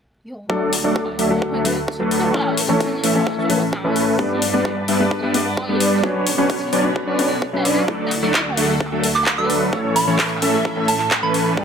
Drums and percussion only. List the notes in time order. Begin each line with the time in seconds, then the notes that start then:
0.50 kick
0.73 open hi-hat
0.96 kick
1.19 open hi-hat
1.42 kick
1.65 open hi-hat
1.88 kick
2.11 open hi-hat
2.34 kick
2.57 open hi-hat
2.80 kick, open hi-hat
3.04 open hi-hat
3.27 kick
3.50 open hi-hat
3.73 kick
3.96 open hi-hat
4.19 kick
4.42 open hi-hat
4.65 kick
4.88 open hi-hat
5.11 kick
5.34 open hi-hat
5.57 kick
5.80 open hi-hat
6.04 kick
6.27 open hi-hat
6.50 kick, open hi-hat
6.73 open hi-hat
6.96 kick
7.19 open hi-hat
7.42 kick
7.65 open hi-hat
7.88 kick
8.11 open hi-hat
8.34 kick, clap
8.57 open hi-hat
8.80 kick
9.04 open hi-hat
9.15 clap
9.26 kick, clap
9.50 open hi-hat
9.73 kick
9.96 open hi-hat
10.19 kick, clap, open hi-hat
10.42 open hi-hat
10.65 kick
10.88 open hi-hat
10.99 clap
11.11 kick, clap
11.34 open hi-hat
11.57 kick